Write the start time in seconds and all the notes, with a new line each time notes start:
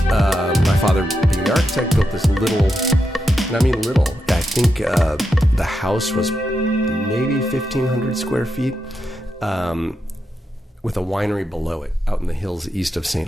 Already playing: E1 A3 G4 C5 G5
0.10 cross-stick
0.20 B3 E4 D5, kick
0.32 cross-stick, closed hi-hat
0.55 kick, closed hi-hat
0.57 kick
0.60 kick
0.62 kick
0.65 kick, cross-stick, snare
0.68 kick
0.71 kick
0.75 kick
0.88 kick, closed hi-hat
1.10 closed hi-hat
1.23 kick, cross-stick
1.33 closed hi-hat
1.46 cross-stick, snare
1.56 kick, snare
1.69 closed hi-hat
1.79 cross-stick
1.91 kick, closed hi-hat
1.93 kick
1.95 kick
1.97 kick
1.99 C4 B4 E5, kick, cross-stick
2.24 kick, closed hi-hat
2.37 cross-stick
2.47 snare, closed hi-hat
2.60 kick
2.70 closed hi-hat
2.73 closed hi-hat
2.76 closed hi-hat
2.79 closed hi-hat
2.82 closed hi-hat
2.85 closed hi-hat
2.87 closed hi-hat
2.90 kick, cross-stick, closed hi-hat
3.15 cross-stick
3.28 kick, snare, closed hi-hat
3.38 snare
3.60 kick, closed hi-hat
3.73 cross-stick
3.83 closed hi-hat
3.96 kick
4.06 cross-stick, closed hi-hat
4.29 kick, cross-stick, snare
4.41 closed hi-hat
4.44 closed hi-hat
4.48 closed hi-hat
4.51 closed hi-hat
4.56 closed hi-hat
4.59 closed hi-hat
4.64 kick, cross-stick, closed hi-hat
4.87 cross-stick
4.93 kick, cross-stick, closed hi-hat
5.01 cross-stick
5.20 cross-stick, snare, closed hi-hat
5.32 kick
5.37 cross-stick
5.42 A3 G4 C5, kick